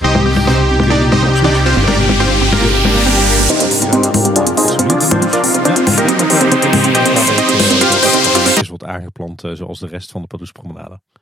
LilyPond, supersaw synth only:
\new Staff \with { instrumentName = "Supersaw synth" } { \time 4/4 \key c \minor \tempo 4 = 139 <ees' g' c'' ees''>16 g'16 g'16 g'16 <c' ees' g' c''>16 g'16 g'16 g'16 <d' ees' g' d''>16 g'16 <ees' g' c'' ees''>16 g'16 g'16 <d' ees' g' d''>16 g'16 <c' f' g' c''>16 | g'16 <d' g' bes' d''>16 g'16 g'16 <c' f' g' c''>16 g'16 g'16 <bes f' g' bes'>16 g'16 g'16 <g bes d' g'>4~ <g bes d' g'>16 r16 | <ees' g' c'' ees''>16 g'16 g'16 g'16 <c' ees' g' c''>16 g'16 g'16 g'16 <d' f' aes' d''>16 f'16 <ees' aes' c'' ees''>16 f'16 f'16 <d' f' aes' d''>16 f'16 <c' d' f' c''>16 | f'16 <d' f' bes' d''>16 f'16 f'16 <c' d' f' c''>16 f'16 f'16 <bes ees' g' bes'>16 ees'16 ees'16 <c' ees' g' c''>4~ <c' ees' g' c''>16 r16 |
<g' c'' ees'' g''>16 c''16 c''16 c''16 <ees' g' c'' ees''>16 c''16 c''16 c''16 <f' g' c'' f''>16 c''16 <g' c'' ees'' g''>16 c''16 c''16 <f' g' c'' f''>16 c''16 <ees' g' bes' ees''>16 | }